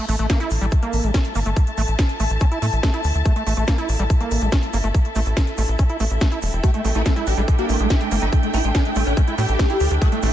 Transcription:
Already playing: string section E4
0.01 string section A4
0.08 analog synth bass A1, acid bass A3, string section E5, open hi-hat, shaker
0.19 analog synth bass A1, acid bass A3, closed hi-hat, shaker
0.30 acid bass A#3, kick, snare, closed hi-hat, shaker
0.40 acid bass E4, string section A5, closed hi-hat
0.50 analog synth bass A1, open hi-hat, shaker
0.61 analog synth bass A1, acid bass G3, closed hi-hat, shaker
0.71 kick, closed hi-hat, shaker
0.83 acid bass A#3, closed hi-hat
0.93 analog synth bass A1, open hi-hat, shaker
1.04 analog synth bass A1, acid bass G3, closed hi-hat, shaker
1.14 acid bass C#4, kick, snare, closed hi-hat, shaker
1.25 closed hi-hat
1.35 analog synth bass G1, acid bass A#3, open hi-hat, shaker
1.46 analog synth bass G1, acid bass A3, closed hi-hat, shaker
1.56 kick, closed hi-hat, shaker
1.67 closed hi-hat
1.78 analog synth bass A1, acid bass A3, open hi-hat, shaker
1.87 analog synth bass A1, closed hi-hat, shaker
1.99 kick, snare, closed hi-hat, shaker
2.09 closed hi-hat
2.20 analog synth bass A1, acid bass A3, open hi-hat, shaker
2.30 analog synth bass A1, closed hi-hat, shaker
2.40 acid bass C#4, kick, closed hi-hat, shaker
2.52 acid bass E4, closed hi-hat
2.62 analog synth bass A2, acid bass A3, open hi-hat, shaker
2.73 analog synth bass A1, closed hi-hat, shaker
2.83 acid bass A3, kick, snare, closed hi-hat, shaker
2.94 acid bass E4, closed hi-hat
3.04 analog synth bass D2, open hi-hat, shaker
3.14 analog synth bass D2, closed hi-hat, shaker
3.25 acid bass A3, kick, closed hi-hat, shaker
3.36 acid bass A3, closed hi-hat
3.47 analog synth bass A1, acid bass A3, open hi-hat, shaker
3.57 analog synth bass A1, acid bass A3, closed hi-hat, shaker
3.67 acid bass A#3, kick, snare, closed hi-hat, shaker
3.78 acid bass E4, closed hi-hat
3.89 analog synth bass A1, open hi-hat, shaker
3.99 analog synth bass A1, acid bass G3, closed hi-hat, shaker
4.10 kick, closed hi-hat, shaker
4.21 acid bass A#3, closed hi-hat
4.31 analog synth bass A1, open hi-hat, shaker
4.42 analog synth bass A1, acid bass G3, closed hi-hat, shaker
4.52 acid bass C#4, kick, snare, closed hi-hat, shaker
4.63 closed hi-hat
4.73 analog synth bass G1, acid bass A#3, open hi-hat, shaker
4.84 analog synth bass G1, acid bass A3, closed hi-hat, shaker
4.94 kick, closed hi-hat, shaker
5.05 closed hi-hat
5.15 analog synth bass A1, acid bass A3, open hi-hat, shaker
5.26 analog synth bass A1, closed hi-hat, shaker
5.37 kick, snare, closed hi-hat, shaker
5.47 closed hi-hat
5.58 analog synth bass A1, acid bass A3, open hi-hat, shaker
5.68 analog synth bass A1, closed hi-hat, shaker
5.79 acid bass C#4, kick, closed hi-hat, shaker
5.90 acid bass E4, closed hi-hat
6.00 analog synth bass A1, acid bass A3, open hi-hat, shaker
6.11 analog synth bass A1, closed hi-hat, shaker
6.21 acid bass A3, kick, snare, closed hi-hat, shaker
6.32 acid bass E4, closed hi-hat
6.42 analog synth bass E1, open hi-hat, shaker
6.50 analog synth bass E1, string section G5, closed hi-hat, shaker
6.63 acid bass A3, ambient pad D4, digital synth lead G4, kick, closed hi-hat, shaker
6.74 digital synth lead A3, acid bass A3, closed hi-hat
6.85 analog synth bass A1, digital synth lead A3, acid bass A3, open hi-hat, shaker
6.95 analog synth bass A1, acid bass A3, digital synth lead E4, closed hi-hat, shaker
7.06 digital synth lead A3, acid bass A3, kick, snare, closed hi-hat, shaker
7.16 digital synth lead A3, acid bass E4, closed hi-hat
7.27 analog synth bass A1, digital synth lead G4, open hi-hat, shaker
7.37 analog synth bass A1, acid bass G3, digital synth lead A3, closed hi-hat, shaker
7.48 digital synth lead A3, kick, closed hi-hat, shaker
7.59 acid bass A#3, digital synth lead G4, closed hi-hat
7.69 analog synth bass A1, digital synth lead A3, open hi-hat, shaker
7.79 analog synth bass A1, acid bass G3, digital synth lead A3, closed hi-hat, shaker
7.90 acid bass C#4, digital synth lead E4, kick, snare, closed hi-hat, shaker
8.01 digital synth lead A3, closed hi-hat
8.11 analog synth bass G1, digital synth lead A3, acid bass A#3, open hi-hat, shaker
8.21 analog synth bass G1, acid bass A3, digital synth lead E4, closed hi-hat, shaker
8.33 digital synth lead A3, kick, closed hi-hat, shaker
8.43 digital synth lead A3, closed hi-hat
8.54 analog synth bass A1, acid bass A3, digital synth lead E4, open hi-hat, shaker
8.64 analog synth bass A1, digital synth lead A3, closed hi-hat, shaker
8.75 digital synth lead D4, kick, snare, closed hi-hat, shaker
8.85 digital synth lead A3, closed hi-hat
8.96 analog synth bass A1, digital synth lead A3, acid bass A3, open hi-hat, shaker
9.06 analog synth bass A1, digital synth lead D4, closed hi-hat, shaker
9.17 digital synth lead A3, acid bass C#4, kick, closed hi-hat, shaker
9.28 digital synth lead A3, acid bass E4, closed hi-hat
9.38 analog synth bass A2, acid bass A3, digital synth lead G4, open hi-hat, shaker
9.49 analog synth bass A1, closed hi-hat, shaker
9.59 acid bass A3, kick, snare, closed hi-hat, shaker
9.70 acid bass E4, closed hi-hat
9.80 analog synth bass D2, open hi-hat, shaker
9.91 analog synth bass D2, closed hi-hat, shaker
10.02 acid bass A3, digital synth lead A4, kick, closed hi-hat, shaker
10.12 acid bass A3, digital synth lead A3, closed hi-hat
10.22 analog synth bass A1, acid bass A3, digital synth lead A3, open hi-hat, shaker

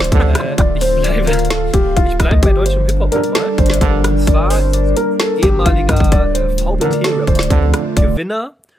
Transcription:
Already playing: 808-style bass D1, ambient pad D3 A3 F4, grand piano C5, soft synth lead D5
0.00 snare, closed hi-hat
0.12 brass ensemble A1 F2 D3, 808-style bass D2, kick, closed hi-hat
0.35 cross-stick, closed hi-hat
0.58 808-style bass D1, grand piano D5, kick, closed hi-hat
0.81 soft synth lead C5, grand piano C5, open hi-hat
1.04 soft synth lead D5, closed hi-hat
1.27 grand piano A#4, soft synth lead F5, closed hi-hat
1.33 closed hi-hat
1.39 closed hi-hat
1.45 closed hi-hat
1.50 grand piano A4, snare, closed hi-hat
1.73 808-style bass D1, grand piano G4, kick, closed hi-hat
1.97 808-style bass D1, grand piano F4, kick, closed hi-hat
2.20 808-style bass C1, soft synth lead D#5, kick, cross-stick, closed hi-hat
2.31 808-style bass D2, kick
2.43 808-style bass G1, ambient pad G3 D4 A#4, grand piano G4, kick, closed hi-hat
2.66 grand piano C5, closed hi-hat
2.89 closed hi-hat
3.12 brass ensemble A#1 G2 D3, grand piano A#4, soft synth lead D5, closed hi-hat
3.24 closed hi-hat
3.35 grand piano A4, snare, closed hi-hat
3.58 808-style bass G1, grand piano C5, kick, closed hi-hat
3.66 snare, closed hi-hat
3.74 closed hi-hat
3.81 808-style bass G1, brass ensemble A#1 G2 D3, kick, closed hi-hat
4.04 cross-stick, closed hi-hat
4.27 808-style bass G1, grand piano D5, kick, closed hi-hat
4.50 grand piano C5, soft synth lead C5, open hi-hat
4.73 soft synth lead D5, closed hi-hat
4.96 soft synth lead A#4, grand piano A#4, closed hi-hat
5.20 grand piano A4, snare, closed hi-hat
5.42 808-style bass G1, grand piano G4, kick, closed hi-hat
5.66 808-style bass G1, grand piano F4, kick, closed hi-hat
5.89 808-style bass G2, kick, cross-stick, closed hi-hat
5.97 808-style bass G1, kick, closed hi-hat
6.04 closed hi-hat
6.12 808-style bass D1, ambient pad D3 A3 F4, grand piano D5, kick, closed hi-hat
6.34 grand piano C5, closed hi-hat
6.58 closed hi-hat
6.81 brass ensemble A1 F2 D3, grand piano A#4, soft synth lead D5, closed hi-hat
6.93 closed hi-hat
7.04 grand piano A4, snare, closed hi-hat
7.27 808-style bass D1, grand piano C5, kick, closed hi-hat
7.35 snare, closed hi-hat
7.43 closed hi-hat
7.50 brass ensemble A1 F2 D3, 808-style bass D2, kick, closed hi-hat
7.74 cross-stick, closed hi-hat
7.96 808-style bass D1, grand piano D5, kick, closed hi-hat

